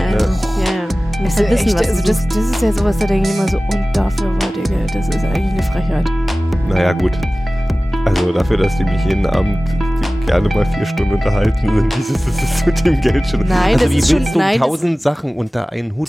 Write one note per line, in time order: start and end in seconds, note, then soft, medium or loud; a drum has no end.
0.00 0.18 E1 loud
0.00 1.36 E5 medium
0.00 1.12 G5 medium
0.20 0.65 E1 loud
0.20 kick loud
0.20 closed hi-hat medium
0.43 1.84 E4 medium
0.43 closed hi-hat medium
0.66 clap loud
0.66 closed hi-hat medium
0.90 1.38 E1 loud
0.90 2.31 E3 medium
0.90 kick medium
0.90 closed hi-hat medium
1.13 1.59 G5 medium
1.13 closed hi-hat medium
1.37 1.59 G1 loud
1.37 1.82 E5 medium
1.37 closed hi-hat medium
1.60 1.83 E1 loud
1.60 3.00 G5 loud
1.60 kick loud
1.60 closed hi-hat medium
1.84 2.56 E1 loud
1.84 3.23 E5 medium
1.84 kick loud
1.84 closed hi-hat medium
2.07 closed hi-hat medium
2.30 3.48 E4 medium
2.30 closed hi-hat medium
2.54 2.67 B1 loud
2.54 clap loud
2.54 closed hi-hat medium
2.66 2.77 E1 loud
2.78 3.23 E1 loud
2.78 3.48 E3 medium
2.78 kick loud
2.78 closed hi-hat medium
3.01 3.46 G5 loud
3.01 closed hi-hat medium
3.24 3.48 E5 medium
3.24 open hi-hat medium
3.48 3.93 E1 loud
3.48 4.87 G5 loud
3.48 kick loud
3.48 closed hi-hat medium
3.71 5.10 E5 loud
3.71 closed hi-hat medium
3.94 4.40 E1 loud
3.94 kick loud
3.94 closed hi-hat medium
4.18 5.59 E4 medium
4.18 closed hi-hat medium
4.41 clap loud
4.41 closed hi-hat medium
4.65 5.33 E1 loud
4.65 6.06 E3 medium
4.65 kick loud
4.65 closed hi-hat medium
4.88 5.34 G5 medium
4.88 closed hi-hat medium
5.12 5.58 E5 medium
5.12 closed hi-hat medium
5.35 5.58 E1 loud
5.35 6.75 G5 loud
5.35 kick loud
5.59 6.31 E1 loud
5.59 6.98 E5 medium
5.59 kick loud
6.06 7.23 E4 medium
6.29 6.51 E2 loud
6.29 clap loud
6.53 6.75 E1 loud
6.53 7.23 E3 medium
6.53 kick loud
6.76 7.22 G5 loud
6.99 7.22 E1 loud
6.99 7.23 E5 medium
6.99 kick loud
7.23 7.68 E1 loud
7.23 8.63 G5 loud
7.23 kick loud
7.47 8.86 E5 medium
7.70 8.15 E1 loud
7.70 kick loud
7.93 9.34 E4 medium
8.17 clap loud
8.40 8.88 E1 loud
8.40 9.81 E3 medium
8.40 kick medium
8.64 9.09 G5 loud
8.87 9.09 G1 loud
8.87 9.32 E5 medium
9.10 9.33 E1 loud
9.10 10.50 G5 loud
9.10 kick loud
9.34 10.06 E1 loud
9.34 10.73 E5 medium
9.34 kick loud
9.81 10.98 E4 medium
10.04 10.17 B1 loud
10.04 clap loud
10.16 10.27 E1 loud
10.28 10.73 E1 loud
10.28 10.98 E3 medium
10.28 kick loud
10.51 10.96 G5 loud
10.74 10.98 E5 medium
10.97 11.43 E1 loud
10.97 12.37 G5 medium
10.97 kick loud
11.21 12.60 E5 medium
11.45 11.90 E1 loud
11.45 kick medium
11.68 13.09 E4 medium
11.92 clap loud
12.15 12.83 E1 loud
12.15 13.56 E3 medium
12.15 kick loud
12.38 12.84 G5 medium
12.62 13.08 E5 medium
12.85 13.08 E1 loud
12.85 14.25 G5 loud
12.85 kick loud
13.09 13.81 E1 loud
13.09 14.34 E5 medium
13.09 kick loud
13.56 14.34 E4 medium
13.79 14.01 E2 loud
13.79 clap loud
14.03 14.25 E1 loud
14.03 14.34 E3 medium
14.03 kick loud
14.26 14.34 G5 medium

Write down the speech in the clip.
Ja, ne? ja, ja. Du Es musst halt ist wissen, echt, was du also das, das ist ja sowas, da denke ich immer so, und dafür wollt ihr Geld. Das ist eigentlich eine Frechheit. Naja, gut. Also dafür, dass die mich jeden Abend gerne mal vier Stunden unterhalten, sind dieses das ist mit dem Geld schon. Nein, also das wie ist willst schon- du nein, das- tausend Sachen unter einen Hut